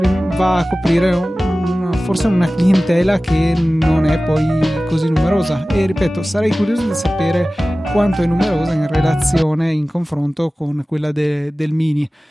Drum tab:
HH |x-x-x-x-x-x-x-|x-x-x-x-x-x-x-|x-x-x-x-x-x-x-|x-x-x-x-x-x-x-|
SD |------o-------|------o---o-o-|------o-----o-|------o-o-----|
BD |o---------o---|o-o-------o---|o-o-------o---|o-o-------o---|

HH |x-x-x-x-x-----|
SD |------o------o|
BD |o---------o-o-|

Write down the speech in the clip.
va a coprire una, forse una clientela che non è poi così numerosa. E ripeto, sarei curioso di sapere quanto è numerosa in relazione, in confronto con quella de, del Mini.